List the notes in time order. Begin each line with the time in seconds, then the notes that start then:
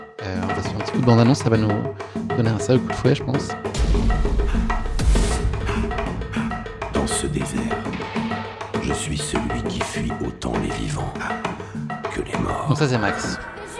0.19 bombo rim, cowbell
0.35 bombo rim, djembe bass
0.43 djembe slap
0.49 bombo rim, cowbell, djembe slap, djembe tone, high conga
0.57 djembe tone
0.65 bombo low, djembe slap
0.79 bombo rim, cowbell, djembe slap, high conga
0.88 djembe slap
0.94 cowbell, djembe tone, djembe bass, low conga
1.03 djembe slap
1.09 bombo rim, djembe slap, djembe tone
1.18 djembe slap
1.24 cowbell, djembe slap, high conga
1.32 djembe tone
1.40 djembe slap, high conga
1.54 bombo low, cowbell, low conga, djembe bass
1.70 bombo rim, cowbell, djembe tone
1.85 djembe tone
2.00 bombo rim, cowbell, djembe slap
2.14 bombo rim, djembe tone, low conga, djembe bass
2.30 bombo rim, cowbell, high conga, djembe tone
2.45 bombo low, djembe slap
2.59 bombo rim, cowbell, djembe tone, high conga
2.75 cowbell, djembe tone, low conga, djembe bass
2.90 bombo rim, djembe slap, djembe tone
3.04 cowbell, djembe slap, djembe tone, high conga
3.20 djembe tone, high conga
3.34 bombo rim, bombo low, cowbell, djembe slap, djembe tone, low conga, djembe bass
3.49 bombo rim, cowbell, djembe tone
3.65 djembe slap, djembe tone
3.80 cowbell, high conga
3.94 djembe tone, high conga, low conga, djembe bass
4.10 bombo rim, cowbell, high conga, djembe tone
4.25 bombo low, djembe slap, djembe tone
4.39 bombo rim, cowbell, djembe tone
4.54 bombo rim, cowbell, djembe bass, low conga
4.70 bombo rim, djembe slap, djembe bass
4.85 bombo rim, cowbell, djembe slap
5.00 bombo rim, djembe slap, high conga
5.15 bombo low, cowbell, djembe slap, djembe bass, low conga
5.23 djembe tone
5.30 bombo rim, cowbell, djembe tone
5.38 djembe tone
5.45 high conga
5.53 djembe slap
5.60 cowbell, djembe slap
5.69 djembe tone
5.76 djembe tone, djembe bass
5.83 djembe tone
5.91 bombo rim, cowbell, djembe tone
5.98 djembe slap
6.06 bombo low, djembe slap, low conga
6.21 cowbell, djembe slap
6.36 cowbell, high conga, djembe bass
6.50 bombo rim, djembe slap, djembe tone, high conga
6.66 cowbell
6.81 djembe slap
6.95 bombo low, cowbell, djembe slap, djembe bass, low conga
7.10 bombo rim, cowbell, djembe tone
7.26 high conga
7.40 cowbell, djembe slap
7.56 djembe slap, djembe bass
7.70 bombo rim, cowbell, djembe tone
7.72 djembe tone
7.85 bombo low, djembe slap, low conga
8.00 cowbell, djembe slap
8.15 cowbell, djembe slap, high conga, djembe bass
8.30 bombo rim, djembe slap, djembe tone
8.45 cowbell
8.61 djembe slap
8.74 bombo low, cowbell, djembe slap, low conga, djembe bass
8.89 bombo rim, cowbell, djembe tone
9.05 high conga
9.19 cowbell, djembe slap
9.35 djembe slap, djembe bass
9.50 bombo rim, cowbell, djembe tone
9.65 bombo low, djembe slap, djembe tone, low conga
9.80 cowbell, djembe slap
9.94 cowbell, high conga, djembe tone, djembe bass
10.10 bombo rim, djembe slap, high conga, djembe tone
10.24 cowbell
10.40 djembe slap
10.54 bombo rim, bombo low, cowbell, djembe slap, djembe bass, low conga
10.70 bombo rim, cowbell, djembe tone
10.85 high conga
11.00 cowbell, djembe slap, high conga
11.15 djembe slap, djembe bass
11.30 bombo rim, cowbell, djembe tone, high conga
11.44 bombo low, djembe slap, low conga
11.60 cowbell, djembe tone
11.75 high conga, djembe bass
11.90 bombo rim, djembe slap, djembe tone
12.04 cowbell, djembe slap
12.20 bombo rim
12.33 bombo low, cowbell, djembe slap, djembe bass, low conga
12.48 bombo rim, cowbell, djembe tone
12.65 high conga
12.78 cowbell, djembe slap
12.94 djembe slap
13.08 bombo rim, cowbell, djembe tone
13.24 bombo low, djembe slap, low conga